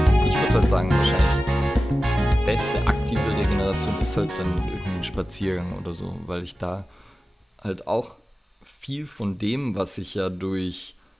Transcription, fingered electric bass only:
0.07 G#1
0.21 F#1
0.50 A#1
0.91 C#2
1.19 C#2
1.47 C#2
1.75 muted fingered electric bass stroke
1.90 C#3
2.04 A#1
2.47 G#1
2.76 A#1
2.88 C#2
3.17 D2
3.45 D#2
3.73 D#2
4.01 muted fingered electric bass stroke
4.16 D#3
4.45 D#2
4.58 G#1
4.73 F#1
5.01 A#1
5.14 G#1
5.43 C#2
5.71 C#2
5.99 C#2
6.28 muted fingered electric bass stroke
6.42 C#3
6.55 A#1
6.99 A#1
7.27 G#1
7.40 A#1
7.69 A1

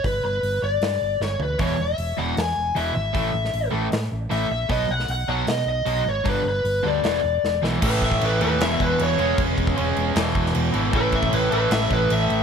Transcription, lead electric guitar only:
0.05 B4
0.25 B4
0.64 D5
1.23 C#5
1.42 B4
1.61 C#5
1.81 E5
2.18 F#5
2.38 G#5
2.77 E5
2.95 E5
4.32 E5
4.52 E5
4.71 D#5
4.91 F#5
5.11 F#5
5.29 F#5
5.50 D#5
5.69 D#5
6.09 C#5
6.29 B4
6.48 B4
6.87 D5
7.84 B4
8.04 E5
8.25 B4
8.43 B4
8.62 E5
8.81 B4
9.02 C#5
10.96 B4
11.15 E5
11.34 B4
11.53 B4
11.73 E5
11.93 B4
12.12 E5

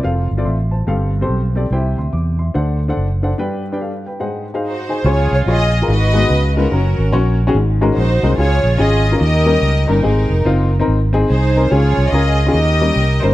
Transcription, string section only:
4.65 D#4 F#4 C5
5.06 F4 G#4 C#5
5.34 C#5
5.48 G#4 D#5
5.90 F#4 B4 D#5
6.57 C#4 F#4 A#4
7.96 D#4 F#4 C5
8.38 F4 G#4 C#5
8.80 G#4 D#5
9.21 G4 A#4 D#5
9.89 D#4 A#4
11.29 D#4 G#4 C5
11.70 F4 G#4 C#5
12.08 G#4 D#5
12.51 G4 A#4 D#5
13.20 C5

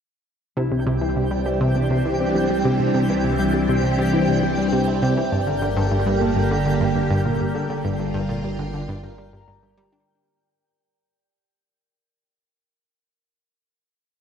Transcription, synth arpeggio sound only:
0.57 C3
0.72 C3
0.87 C3
1.01 E3
1.16 C3
1.31 G3
1.46 G3
1.61 C3
1.76 C3
1.91 C3
2.05 E3
2.20 C3
2.35 G3
2.50 G3
2.65 C3
2.80 C3
2.94 C3
3.09 E3
3.24 C3
3.39 G3
3.54 G3
3.69 C3
3.84 C3
3.98 C3
4.13 E3
4.28 C3
4.43 G3
4.58 G3
4.73 C3
4.88 C3
5.02 C3
5.17 E3
5.32 G2
5.47 D3
5.62 D3
5.77 G2
5.92 G2
6.06 G2
6.21 A#2
6.36 G2
6.51 D3
6.66 D3
6.81 G2
6.96 G2
7.10 G2
7.25 A#2
7.40 G2
7.55 D3
7.70 D3
7.84 G2
7.99 G2
8.14 G2
8.29 A#2
8.44 G2
8.59 D3
8.74 D3
8.88 G2
9.03 G2
9.18 G3
9.33 G2
9.48 G2
9.63 G2
9.77 G3
9.92 D4

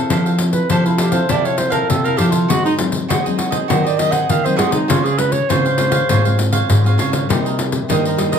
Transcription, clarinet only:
0.53 B4
0.70 C5
0.85 E4
0.99 G4
1.12 C5
1.30 D5
1.45 C#5
1.58 C5
1.72 A#4
1.89 A4
2.04 A#4
2.17 G4
2.31 F4
2.50 F#4
2.65 D#4
3.85 D5
3.98 D#5
4.11 F#5
4.30 F5
4.45 C5
4.58 G#4
4.72 D#4
4.90 F4
5.04 G#4
5.19 B4
5.32 C#5
5.50 C5

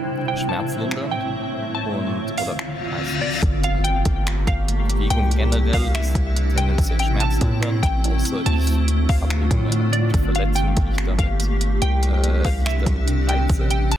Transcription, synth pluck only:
0.28 G5
0.49 A5
1.11 G5
1.75 A5
2.38 F5
3.21 D5
3.64 F5
3.84 G5
4.48 F5
5.10 G5
5.74 F5
5.95 E5
6.58 G5
7.00 G5
7.20 A5
7.83 G5
8.46 A5
9.09 F5
9.93 D5
10.36 F5
10.55 G5
11.19 F5
11.82 G5
12.45 F5
12.66 E5
13.29 G5
13.71 G5
13.92 A5

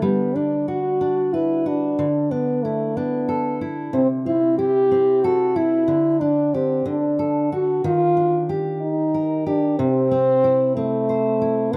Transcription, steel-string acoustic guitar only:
Already playing: D3 D4
0.02 G3
0.36 D4
0.68 F#4
1.01 D4
1.34 B4
1.66 F#4
1.99 D3
2.31 D4
2.65 E4
2.97 D4
3.29 A4
3.61 E4
3.93 C3
4.26 C4
4.59 E4
4.91 C4
5.24 A4
5.56 E4
5.88 D3
6.21 D4
6.54 G4
6.86 D3
7.19 A4
7.52 F#4
7.84 D#3
8.17 D4
8.49 G4
9.14 A#4
9.46 G4
9.79 C3
10.11 C4
10.44 E4
10.77 C4
11.09 C5
11.42 E4
11.73 D3

